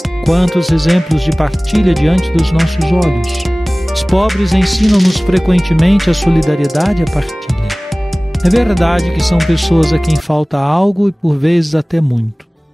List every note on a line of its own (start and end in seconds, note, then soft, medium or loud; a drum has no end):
0.00 1.70 G3 medium
0.00 1.70 A#3 medium
0.00 1.71 D4 medium
0.00 1.72 F4 medium
0.00 1.72 G4 medium
0.05 0.25 G1 loud
0.05 0.22 F4 loud
0.05 kick loud
0.05 closed hi-hat medium
0.26 0.46 G1 loud
0.26 0.44 G4 medium
0.26 0.46 A#4 medium
0.26 kick loud
0.26 open hi-hat medium
0.47 0.65 A#4 medium
0.47 0.68 C5 loud
0.47 closed hi-hat medium
0.69 0.89 G1 loud
0.69 0.86 A4 medium
0.69 1.50 D5 medium
0.69 kick medium
0.69 closed hi-hat medium
0.90 clap loud
0.90 closed hi-hat medium
1.11 1.32 G1 loud
1.11 1.71 G4 medium
1.11 kick medium
1.11 closed hi-hat medium
1.32 1.53 G1 loud
1.32 kick medium
1.32 closed hi-hat medium
1.54 1.74 G1 loud
1.54 1.74 F5 medium
1.54 kick loud
1.54 closed hi-hat medium
1.59 closed hi-hat medium
1.64 closed hi-hat medium
1.70 5.10 G3 medium
1.70 5.11 A#3 medium
1.70 closed hi-hat medium
1.75 1.95 C2 loud
1.75 5.11 C4 medium
1.75 5.12 D#4 medium
1.75 1.93 F4 loud
1.75 5.13 G4 medium
1.75 2.35 C5 loud
1.75 kick loud
1.75 closed hi-hat medium
1.96 2.37 C2 loud
1.96 2.14 G4 medium
1.96 kick loud
1.96 closed hi-hat medium
2.17 2.35 A#4 medium
2.17 closed hi-hat medium
2.39 3.41 C2 loud
2.39 2.56 A4 medium
2.39 2.79 D#5 medium
2.39 kick medium
2.39 closed hi-hat medium
2.60 clap loud
2.60 closed hi-hat medium
2.81 2.99 G4 medium
2.81 3.41 D5 medium
2.81 closed hi-hat medium
3.02 3.43 F4 medium
3.02 closed hi-hat medium
3.24 closed hi-hat medium
3.29 closed hi-hat medium
3.35 closed hi-hat medium
3.40 closed hi-hat medium
3.45 3.66 C2 loud
3.45 3.63 F4 loud
3.45 kick loud
3.45 closed hi-hat medium
3.66 4.07 C2 loud
3.66 3.84 G4 medium
3.66 3.87 C5 medium
3.66 kick loud
3.66 open hi-hat medium
3.88 4.06 A#4 medium
3.88 4.08 D5 medium
3.88 closed hi-hat medium
4.09 4.50 C2 loud
4.09 4.27 A4 medium
4.09 4.69 C5 medium
4.09 kick loud
4.09 closed hi-hat medium
4.30 clap loud
4.30 closed hi-hat medium
4.51 4.72 C2 loud
4.51 5.12 G4 medium
4.51 kick medium
4.51 closed hi-hat medium
4.62 clap medium
4.72 4.93 C2 loud
4.72 kick medium
4.72 snare medium
4.72 closed hi-hat medium
4.78 snare medium
4.83 snare medium
4.89 snare medium
4.94 snare medium
4.94 closed hi-hat medium
4.99 snare medium
4.99 closed hi-hat medium
5.05 snare loud
5.05 closed hi-hat medium
5.10 8.50 G3 medium
5.10 8.51 A#3 medium
5.10 snare medium
5.15 5.36 G1 loud
5.15 8.52 D4 medium
5.15 5.33 F4 medium
5.15 8.53 F4 medium
5.15 8.53 G4 medium
5.15 5.75 A#4 loud
5.15 kick loud
5.15 closed hi-hat medium
5.37 5.78 G1 loud
5.37 5.54 G4 medium
5.37 kick loud
5.37 closed hi-hat medium
5.58 5.76 A#4 medium
5.58 closed hi-hat medium
5.79 6.23 G1 loud
5.79 5.97 A4 medium
5.79 6.19 D5 medium
5.79 kick medium
5.79 closed hi-hat medium
6.01 clap loud
6.01 closed hi-hat medium
6.22 6.42 F1 loud
6.22 6.40 G4 medium
6.22 6.82 C5 medium
6.22 closed hi-hat medium
6.43 6.83 F4 medium
6.43 closed hi-hat medium
6.64 closed hi-hat medium
6.70 closed hi-hat medium
6.75 closed hi-hat medium
6.80 closed hi-hat medium
6.86 7.06 G1 loud
6.86 7.03 F4 loud
6.86 kick loud
6.86 closed hi-hat medium
7.07 7.27 G1 loud
7.07 7.25 G4 medium
7.07 7.27 A#4 medium
7.07 kick loud
7.07 open hi-hat medium
7.28 7.46 A#4 medium
7.28 7.48 C5 medium
7.28 closed hi-hat medium
7.49 7.70 G1 loud
7.49 7.67 A4 medium
7.49 8.31 D5 medium
7.49 kick loud
7.49 closed hi-hat medium
7.71 clap loud
7.71 closed hi-hat medium
7.92 8.12 G1 loud
7.92 8.52 G4 medium
7.92 kick medium
7.92 closed hi-hat medium
8.13 8.34 G1 loud
8.13 kick medium
8.13 closed hi-hat medium
8.35 8.55 G1 loud
8.35 8.55 F5 medium
8.35 kick medium
8.35 closed hi-hat medium
8.40 closed hi-hat medium
8.45 closed hi-hat medium
8.51 10.20 G3 medium
8.51 10.20 A#3 medium
8.51 closed hi-hat medium
8.56 8.76 C2 loud
8.56 10.20 C4 medium
8.56 10.20 D#4 medium
8.56 8.74 F4 loud
8.56 10.20 G4 medium
8.56 9.16 C5 loud
8.56 kick loud
8.56 closed hi-hat medium
8.77 9.18 C2 loud
8.77 8.95 G4 medium
8.77 kick loud
8.77 closed hi-hat medium
8.99 9.16 A#4 medium
8.99 closed hi-hat medium
9.20 10.20 C2 loud
9.20 9.37 A4 medium
9.20 9.60 D#5 medium
9.20 kick loud
9.20 closed hi-hat medium
9.41 clap loud
9.41 closed hi-hat medium
9.62 9.80 G4 medium
9.62 10.20 D5 medium
9.62 closed hi-hat medium
9.83 10.20 F4 medium
9.83 closed hi-hat medium
10.05 closed hi-hat medium
10.10 closed hi-hat medium
10.15 closed hi-hat medium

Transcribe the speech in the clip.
Quantos exemplos de partilha diante dos nossos olhos! Os pobres ensinam-nos frequentemente a solidariedade e a partilha. É verdade que são pessoas a quem falta algo e por vezes até muito,